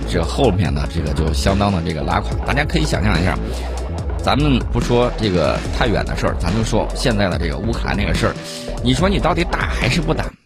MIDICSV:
0, 0, Header, 1, 6, 480
1, 0, Start_track
1, 0, Tempo, 416667
1, 749, Time_signature, 4, 2, 24, 8
1, 11863, End_track
2, 0, Start_track
2, 0, Title_t, "Ambient pad"
2, 0, Program_c, 0, 92
2, 0, Note_on_c, 0, 52, 84
2, 0, Note_on_c, 0, 61, 78
2, 0, Note_on_c, 0, 69, 74
2, 0, Note_on_c, 0, 73, 92
2, 6462, Note_off_c, 0, 52, 0
2, 6462, Note_off_c, 0, 61, 0
2, 6462, Note_off_c, 0, 69, 0
2, 6462, Note_off_c, 0, 73, 0
2, 6509, Note_on_c, 0, 52, 84
2, 6509, Note_on_c, 0, 59, 75
2, 6509, Note_on_c, 0, 67, 76
2, 6509, Note_on_c, 0, 74, 95
2, 11863, Note_off_c, 0, 52, 0
2, 11863, Note_off_c, 0, 59, 0
2, 11863, Note_off_c, 0, 67, 0
2, 11863, Note_off_c, 0, 74, 0
2, 11863, End_track
3, 0, Start_track
3, 0, Title_t, "Detuned saw bass"
3, 0, Program_c, 1, 39
3, 0, Note_on_c, 1, 33, 101
3, 137, Note_off_c, 1, 33, 0
3, 1118, Note_on_c, 1, 37, 99
3, 1818, Note_off_c, 1, 37, 0
3, 3758, Note_on_c, 1, 33, 99
3, 3977, Note_off_c, 1, 33, 0
3, 4958, Note_on_c, 1, 33, 99
3, 5418, Note_off_c, 1, 33, 0
3, 5438, Note_on_c, 1, 28, 97
3, 5658, Note_off_c, 1, 28, 0
3, 7598, Note_on_c, 1, 28, 96
3, 7818, Note_off_c, 1, 28, 0
3, 8798, Note_on_c, 1, 31, 105
3, 9498, Note_off_c, 1, 31, 0
3, 11438, Note_on_c, 1, 28, 103
3, 11658, Note_off_c, 1, 28, 0
3, 11863, End_track
4, 0, Start_track
4, 0, Title_t, "Wobble bass"
4, 0, Program_c, 2, 39
4, 158, Note_on_c, 2, 35, 97
4, 617, Note_off_c, 2, 35, 0
4, 2318, Note_on_c, 2, 33, 100
4, 2651, Note_off_c, 2, 33, 0
4, 2668, Note_on_c, 2, 33, 95
4, 3017, Note_off_c, 2, 33, 0
4, 3038, Note_on_c, 2, 33, 99
4, 3737, Note_off_c, 2, 33, 0
4, 3998, Note_on_c, 2, 35, 99
4, 4457, Note_off_c, 2, 35, 0
4, 4478, Note_on_c, 2, 40, 101
4, 4937, Note_off_c, 2, 40, 0
4, 5678, Note_on_c, 2, 28, 94
4, 6011, Note_off_c, 2, 28, 0
4, 6509, Note_on_c, 2, 28, 99
4, 6858, Note_off_c, 2, 28, 0
4, 6878, Note_on_c, 2, 28, 100
4, 7578, Note_off_c, 2, 28, 0
4, 7838, Note_on_c, 2, 30, 98
4, 8298, Note_off_c, 2, 30, 0
4, 9998, Note_on_c, 2, 28, 96
4, 10331, Note_off_c, 2, 28, 0
4, 10348, Note_on_c, 2, 28, 98
4, 10697, Note_off_c, 2, 28, 0
4, 10718, Note_on_c, 2, 28, 100
4, 11417, Note_off_c, 2, 28, 0
4, 11678, Note_on_c, 2, 30, 98
4, 11863, Note_off_c, 2, 30, 0
4, 11863, End_track
5, 0, Start_track
5, 0, Title_t, "Reverse cymbal"
5, 0, Program_c, 3, 119
5, 5548, Note_on_c, 3, 60, 62
5, 6508, Note_off_c, 3, 60, 0
5, 11863, End_track
6, 0, Start_track
6, 0, Title_t, "Drums"
6, 29, Note_on_c, 9, 42, 50
6, 144, Note_off_c, 9, 42, 0
6, 269, Note_on_c, 9, 42, 77
6, 384, Note_off_c, 9, 42, 0
6, 509, Note_on_c, 9, 46, 93
6, 624, Note_off_c, 9, 46, 0
6, 748, Note_on_c, 9, 36, 117
6, 748, Note_on_c, 9, 42, 74
6, 864, Note_off_c, 9, 36, 0
6, 864, Note_off_c, 9, 42, 0
6, 879, Note_on_c, 9, 37, 56
6, 989, Note_on_c, 9, 42, 53
6, 994, Note_off_c, 9, 37, 0
6, 1104, Note_off_c, 9, 42, 0
6, 1118, Note_on_c, 9, 36, 59
6, 1228, Note_on_c, 9, 42, 75
6, 1233, Note_off_c, 9, 36, 0
6, 1344, Note_off_c, 9, 42, 0
6, 1359, Note_on_c, 9, 37, 56
6, 1468, Note_on_c, 9, 36, 104
6, 1469, Note_off_c, 9, 37, 0
6, 1469, Note_on_c, 9, 37, 64
6, 1469, Note_on_c, 9, 42, 52
6, 1584, Note_off_c, 9, 36, 0
6, 1584, Note_off_c, 9, 37, 0
6, 1584, Note_off_c, 9, 42, 0
6, 1709, Note_on_c, 9, 38, 117
6, 1709, Note_on_c, 9, 42, 76
6, 1824, Note_off_c, 9, 38, 0
6, 1824, Note_off_c, 9, 42, 0
6, 1948, Note_on_c, 9, 38, 37
6, 1948, Note_on_c, 9, 42, 52
6, 2064, Note_off_c, 9, 38, 0
6, 2064, Note_off_c, 9, 42, 0
6, 2188, Note_on_c, 9, 42, 77
6, 2304, Note_off_c, 9, 42, 0
6, 2428, Note_on_c, 9, 36, 63
6, 2428, Note_on_c, 9, 46, 94
6, 2543, Note_off_c, 9, 36, 0
6, 2543, Note_off_c, 9, 46, 0
6, 2668, Note_on_c, 9, 36, 120
6, 2668, Note_on_c, 9, 42, 76
6, 2783, Note_off_c, 9, 36, 0
6, 2783, Note_off_c, 9, 42, 0
6, 2798, Note_on_c, 9, 37, 56
6, 2908, Note_on_c, 9, 42, 54
6, 2913, Note_off_c, 9, 37, 0
6, 3024, Note_off_c, 9, 42, 0
6, 3038, Note_on_c, 9, 36, 56
6, 3148, Note_on_c, 9, 42, 80
6, 3153, Note_off_c, 9, 36, 0
6, 3263, Note_off_c, 9, 42, 0
6, 3278, Note_on_c, 9, 37, 55
6, 3388, Note_off_c, 9, 37, 0
6, 3388, Note_on_c, 9, 36, 104
6, 3388, Note_on_c, 9, 37, 64
6, 3388, Note_on_c, 9, 42, 53
6, 3503, Note_off_c, 9, 37, 0
6, 3503, Note_off_c, 9, 42, 0
6, 3504, Note_off_c, 9, 36, 0
6, 3628, Note_on_c, 9, 38, 119
6, 3628, Note_on_c, 9, 42, 79
6, 3744, Note_off_c, 9, 38, 0
6, 3744, Note_off_c, 9, 42, 0
6, 3868, Note_on_c, 9, 42, 53
6, 3983, Note_off_c, 9, 42, 0
6, 4109, Note_on_c, 9, 42, 78
6, 4224, Note_off_c, 9, 42, 0
6, 4348, Note_on_c, 9, 46, 99
6, 4464, Note_off_c, 9, 46, 0
6, 4588, Note_on_c, 9, 36, 118
6, 4588, Note_on_c, 9, 42, 83
6, 4703, Note_off_c, 9, 36, 0
6, 4704, Note_off_c, 9, 42, 0
6, 4718, Note_on_c, 9, 37, 54
6, 4829, Note_on_c, 9, 42, 55
6, 4834, Note_off_c, 9, 37, 0
6, 4944, Note_off_c, 9, 42, 0
6, 4958, Note_on_c, 9, 36, 59
6, 5068, Note_on_c, 9, 42, 82
6, 5073, Note_off_c, 9, 36, 0
6, 5184, Note_off_c, 9, 42, 0
6, 5198, Note_on_c, 9, 37, 52
6, 5308, Note_off_c, 9, 37, 0
6, 5308, Note_on_c, 9, 36, 105
6, 5308, Note_on_c, 9, 37, 63
6, 5308, Note_on_c, 9, 42, 53
6, 5423, Note_off_c, 9, 37, 0
6, 5423, Note_off_c, 9, 42, 0
6, 5424, Note_off_c, 9, 36, 0
6, 5548, Note_on_c, 9, 38, 118
6, 5548, Note_on_c, 9, 42, 83
6, 5664, Note_off_c, 9, 38, 0
6, 5664, Note_off_c, 9, 42, 0
6, 5789, Note_on_c, 9, 38, 36
6, 5789, Note_on_c, 9, 42, 54
6, 5904, Note_off_c, 9, 38, 0
6, 5904, Note_off_c, 9, 42, 0
6, 6028, Note_on_c, 9, 38, 62
6, 6028, Note_on_c, 9, 42, 80
6, 6143, Note_off_c, 9, 38, 0
6, 6143, Note_off_c, 9, 42, 0
6, 6158, Note_on_c, 9, 38, 64
6, 6268, Note_on_c, 9, 36, 63
6, 6269, Note_on_c, 9, 46, 103
6, 6274, Note_off_c, 9, 38, 0
6, 6384, Note_off_c, 9, 36, 0
6, 6384, Note_off_c, 9, 46, 0
6, 6399, Note_on_c, 9, 38, 86
6, 6509, Note_on_c, 9, 36, 123
6, 6509, Note_on_c, 9, 42, 84
6, 6509, Note_on_c, 9, 49, 77
6, 6514, Note_off_c, 9, 38, 0
6, 6624, Note_off_c, 9, 36, 0
6, 6624, Note_off_c, 9, 42, 0
6, 6624, Note_off_c, 9, 49, 0
6, 6638, Note_on_c, 9, 37, 51
6, 6748, Note_on_c, 9, 42, 57
6, 6754, Note_off_c, 9, 37, 0
6, 6864, Note_off_c, 9, 42, 0
6, 6878, Note_on_c, 9, 36, 60
6, 6989, Note_on_c, 9, 42, 87
6, 6994, Note_off_c, 9, 36, 0
6, 7104, Note_off_c, 9, 42, 0
6, 7118, Note_on_c, 9, 37, 52
6, 7228, Note_on_c, 9, 36, 109
6, 7229, Note_off_c, 9, 37, 0
6, 7229, Note_on_c, 9, 37, 60
6, 7229, Note_on_c, 9, 42, 54
6, 7344, Note_off_c, 9, 36, 0
6, 7344, Note_off_c, 9, 37, 0
6, 7344, Note_off_c, 9, 42, 0
6, 7469, Note_on_c, 9, 38, 120
6, 7469, Note_on_c, 9, 42, 86
6, 7584, Note_off_c, 9, 38, 0
6, 7584, Note_off_c, 9, 42, 0
6, 7708, Note_on_c, 9, 42, 56
6, 7824, Note_off_c, 9, 42, 0
6, 7948, Note_on_c, 9, 42, 84
6, 8064, Note_off_c, 9, 42, 0
6, 8188, Note_on_c, 9, 46, 97
6, 8303, Note_off_c, 9, 46, 0
6, 8428, Note_on_c, 9, 36, 127
6, 8428, Note_on_c, 9, 42, 85
6, 8543, Note_off_c, 9, 42, 0
6, 8544, Note_off_c, 9, 36, 0
6, 8558, Note_on_c, 9, 37, 51
6, 8668, Note_on_c, 9, 42, 55
6, 8673, Note_off_c, 9, 37, 0
6, 8784, Note_off_c, 9, 42, 0
6, 8798, Note_on_c, 9, 36, 62
6, 8908, Note_on_c, 9, 42, 83
6, 8913, Note_off_c, 9, 36, 0
6, 9023, Note_off_c, 9, 42, 0
6, 9038, Note_on_c, 9, 37, 53
6, 9148, Note_off_c, 9, 37, 0
6, 9148, Note_on_c, 9, 36, 111
6, 9148, Note_on_c, 9, 37, 59
6, 9148, Note_on_c, 9, 42, 59
6, 9263, Note_off_c, 9, 36, 0
6, 9263, Note_off_c, 9, 37, 0
6, 9263, Note_off_c, 9, 42, 0
6, 9388, Note_on_c, 9, 38, 126
6, 9388, Note_on_c, 9, 42, 84
6, 9503, Note_off_c, 9, 38, 0
6, 9503, Note_off_c, 9, 42, 0
6, 9628, Note_on_c, 9, 38, 40
6, 9628, Note_on_c, 9, 42, 57
6, 9743, Note_off_c, 9, 38, 0
6, 9743, Note_off_c, 9, 42, 0
6, 9868, Note_on_c, 9, 42, 83
6, 9984, Note_off_c, 9, 42, 0
6, 10108, Note_on_c, 9, 36, 69
6, 10108, Note_on_c, 9, 46, 100
6, 10223, Note_off_c, 9, 36, 0
6, 10224, Note_off_c, 9, 46, 0
6, 10348, Note_on_c, 9, 36, 127
6, 10349, Note_on_c, 9, 42, 83
6, 10463, Note_off_c, 9, 36, 0
6, 10464, Note_off_c, 9, 42, 0
6, 10478, Note_on_c, 9, 37, 54
6, 10588, Note_on_c, 9, 42, 57
6, 10594, Note_off_c, 9, 37, 0
6, 10704, Note_off_c, 9, 42, 0
6, 10718, Note_on_c, 9, 36, 64
6, 10829, Note_on_c, 9, 42, 84
6, 10833, Note_off_c, 9, 36, 0
6, 10944, Note_off_c, 9, 42, 0
6, 10958, Note_on_c, 9, 37, 52
6, 11068, Note_on_c, 9, 36, 113
6, 11069, Note_off_c, 9, 37, 0
6, 11069, Note_on_c, 9, 37, 62
6, 11069, Note_on_c, 9, 42, 56
6, 11183, Note_off_c, 9, 36, 0
6, 11184, Note_off_c, 9, 37, 0
6, 11184, Note_off_c, 9, 42, 0
6, 11309, Note_on_c, 9, 38, 127
6, 11309, Note_on_c, 9, 42, 84
6, 11424, Note_off_c, 9, 38, 0
6, 11424, Note_off_c, 9, 42, 0
6, 11549, Note_on_c, 9, 42, 54
6, 11664, Note_off_c, 9, 42, 0
6, 11789, Note_on_c, 9, 42, 85
6, 11863, Note_off_c, 9, 42, 0
6, 11863, End_track
0, 0, End_of_file